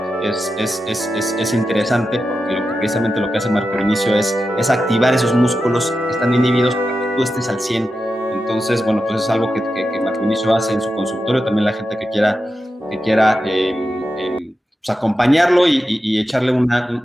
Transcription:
Already playing: bassoon F#2, french horn F#3, clarinet F#4, oboe D5, flute D5
0.13 clarinet A4
0.43 clarinet G4
0.72 clarinet F#4
0.99 french horn A3, clarinet E4, oboe A4, flute D5
1.56 flute C#5, oboe C#5
2.15 french horn B3, clarinet D4, oboe D5
2.74 french horn A3, oboe F#5
3.35 bassoon G2, french horn G3, clarinet B4, flute B4, oboe E5
3.92 oboe D5
4.48 french horn F#3, clarinet A4, oboe B4
5.05 oboe D5
5.61 bassoon G2, french horn E3, clarinet G4, flute B4, oboe E5
6.19 french horn B3
6.76 oboe B4
7.33 clarinet F#4
7.91 bassoon A2, french horn A3, clarinet F#4, oboe C#5, flute C#5
9.15 french horn C#4, clarinet E4
9.77 french horn B3
10.38 french horn A3
10.98 french horn G3
11.59 french horn A3
12.20 french horn B3
12.79 bassoon D2, french horn F#3, clarinet F#4, flute D5
13.11 french horn A3, flute F#5
13.41 french horn F#3, flute D5
13.71 french horn A3, flute F#5
14.01 bassoon D2, french horn F#3, flute D5
14.30 french horn A3, flute F#5

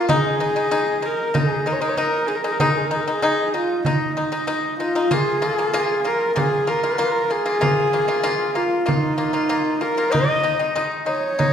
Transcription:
Already playing: horsehead fiddle F4
0.09 pipa G#3 D#4, horsehead fiddle G#4, frame drum
0.40 pipa G#3 D#4
0.56 pipa G#3 D#4, frame drum
0.71 pipa G#3 D#4, frame drum
1.02 pipa G#3 D#4, horsehead fiddle A#4, frame drum
1.34 pipa G#3 D#4, horsehead fiddle G#4, frame drum
1.66 pipa G#3 D#4, horsehead fiddle A#4
1.73 horsehead fiddle C#5
1.81 pipa G#3 D#4, horsehead fiddle A#4, frame drum
1.89 horsehead fiddle C#5
1.97 pipa G#3 D#4, horsehead fiddle A#4, frame drum
2.27 pipa G#3 D#4, horsehead fiddle G#4
2.35 horsehead fiddle A#4
2.44 pipa G#3 D#4, horsehead fiddle G#4
2.51 horsehead fiddle A#4
2.60 pipa G#3 D#4, horsehead fiddle G#4, frame drum
2.69 horsehead fiddle A#4
2.77 horsehead fiddle G#4
2.84 horsehead fiddle A#4
2.91 pipa G#3 D#4, horsehead fiddle G#4
3.00 horsehead fiddle A#4
3.07 pipa G#3 D#4, horsehead fiddle G#4, frame drum
3.22 pipa G#3 D#4, frame drum
3.47 horsehead fiddle G#4
3.54 pipa G#3 D#4, horsehead fiddle F4, frame drum
3.85 pipa G#3 D#4, horsehead fiddle D#4, frame drum
4.17 pipa G#3 D#4
4.32 pipa G#3 D#4, frame drum
4.47 pipa G#3 D#4, frame drum
4.80 pipa G#3 D#4, horsehead fiddle F4
4.95 pipa G#3 D#4
5.11 pipa A#3 F4, horsehead fiddle G#4, frame drum
5.42 pipa A#3 F4
5.58 pipa A#3 F4, frame drum
5.73 pipa A#3 F4, frame drum
6.05 pipa A#3 F4, horsehead fiddle A#4, frame drum
6.36 pipa A#3 F4, horsehead fiddle G#4, frame drum
6.67 pipa A#3 F4, horsehead fiddle A#4
6.83 pipa A#3 F4, frame drum
6.98 pipa A#3 F4, frame drum
7.30 pipa A#3 F4, horsehead fiddle G#4
7.46 pipa A#3 F4
7.61 pipa A#3 F4, frame drum
7.93 pipa A#3 F4, frame drum
8.08 pipa A#3 F4, frame drum
8.23 pipa A#3 F4, frame drum
8.55 pipa A#3 F4, horsehead fiddle F4, frame drum
8.81 horsehead fiddle F4
8.86 pipa A#3 F4, horsehead fiddle D#4, frame drum
9.18 pipa A#3 F4
9.33 pipa A#3 F4, frame drum
9.49 pipa A#3 F4, frame drum
9.81 pipa A#3 F4, horsehead fiddle A#4
9.97 pipa A#3 F4
10.12 pipa G#3 D#4, horsehead fiddle D#5, frame drum
10.43 pipa G#3 D#4
10.59 pipa G#3 D#4, frame drum
10.76 pipa G#3 D#4, frame drum
11.06 pipa G#3 D#4, horsehead fiddle C#5, frame drum
11.39 pipa G#3 D#4, frame drum

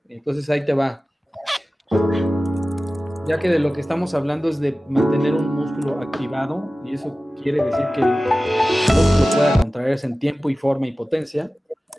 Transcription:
1.91 felt piano F#2 A3 C#4 E4 G#4
4.96 felt piano D3 A3 C#4 E4 F#4
7.14 reverse cymbal
7.59 felt piano D5
7.73 felt piano E5
8.02 felt piano F#4 F#5
8.25 felt piano B4
8.31 felt piano A5
8.45 felt piano A4
8.60 felt piano A5
8.69 felt piano F#4
8.88 analog synth bass F#1, nylon-string guitar F#3 G#4, felt piano A3 C#4 G4, ambient pad A3 F#5 G#5 E6, clean electric guitar E5, kick, closed hi-hat, crash, downlifter
8.98 felt piano G#4
9.32 nylon-string guitar A3, closed hi-hat
9.55 analog synth bass G#1, kick

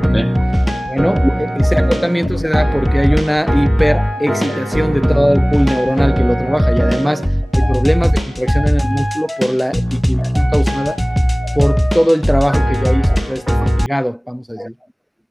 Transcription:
0.02 upright bass B1, upright piano B2 F#3 C#4 D#4 A#4, kick
0.35 flute F#5, kick
0.53 kick, snare
0.66 flute G#5, cross-stick, snare
0.85 muted upright bass stroke
0.96 upright bass A#1, upright piano F#3 B3 C#4 D#4 A#4, flute F#5
1.16 kick
1.60 flute D#5, kick
1.77 upright piano B2 F#3 C#4 D#4 A#4, kick
1.91 cross-stick, snare
2.23 upright bass F#1
2.53 upright bass G#1, upright piano G#2 G#3 B3 F#4 A#4, flute G#5, kick
2.85 flute F#5, kick
3.04 upright bass F#1, kick
3.17 cross-stick, snare
3.35 muted upright bass stroke
3.46 upright bass G#1, upright piano G#2 G#3 B3 F#4 A#4, flute G#5, kick
3.66 kick
3.79 upright bass G#1, flute G#5
4.27 upright piano G#2 G#3 B3 F#4 A#4, flute E5
4.41 cross-stick, snare
4.71 upright bass A#1, upright piano G#2 G#3 B3 F#4 A#4
5.02 upright bass B1, upright piano B2 F#3 C#4 D#4 A#4, kick
5.35 flute F#5, kick
5.53 kick, snare
5.66 flute G#5, cross-stick, snare
5.85 muted upright bass stroke
5.96 upright bass A#1, upright piano F#3 B3 C#4 D#4 A#4, flute F#5, kick
6.16 kick
6.60 flute D#5, kick
6.77 upright piano B2 F#3 C#4 D#4 A#4, kick
6.91 cross-stick, snare
7.23 upright bass F#1
7.54 upright bass G#1, flute G#5, kick, closed hi-hat
7.74 closed hi-hat
7.85 flute F#5, kick, closed hi-hat
8.04 upright bass F#1, kick, closed hi-hat
8.16 cross-stick, snare, closed hi-hat
8.35 muted upright bass stroke, closed hi-hat
8.47 upright bass G#1, flute G#5, kick, closed hi-hat
8.66 kick, closed hi-hat
8.79 upright bass G#1, flute G#5, closed hi-hat
8.97 closed hi-hat
9.11 closed hi-hat
9.28 flute E5, closed hi-hat
9.41 cross-stick, snare, closed hi-hat
9.59 closed hi-hat
9.73 upright bass A#1, closed hi-hat
9.91 closed hi-hat
10.04 upright bass B1, kick, closed hi-hat
10.24 closed hi-hat
10.34 flute F#5, kick, closed hi-hat
10.53 kick, snare, closed hi-hat
10.66 flute G#5, cross-stick, snare, closed hi-hat
10.85 muted upright bass stroke, closed hi-hat
10.97 upright bass A#1, flute F#5, closed hi-hat
11.16 kick, closed hi-hat
11.29 closed hi-hat
11.47 closed hi-hat
11.60 flute D#5, kick, closed hi-hat
11.77 kick, closed hi-hat
11.91 cross-stick, snare, closed hi-hat
12.09 closed hi-hat
12.23 upright bass F#1, closed hi-hat
12.41 closed hi-hat
12.53 upright bass G#1, upright piano G#2 G#3 B3 F#4 A#4, flute G#5, kick, closed hi-hat
12.74 closed hi-hat
12.85 flute F#5, kick, closed hi-hat
13.04 upright bass F#1, kick, closed hi-hat
13.16 cross-stick, snare, closed hi-hat
13.35 muted upright bass stroke, closed hi-hat
13.46 upright bass G#1, upright piano G#2 G#3 B3 F#4 A#4, flute G#5, kick, closed hi-hat
13.66 kick, closed hi-hat
13.79 upright bass G#1, flute G#5, closed hi-hat

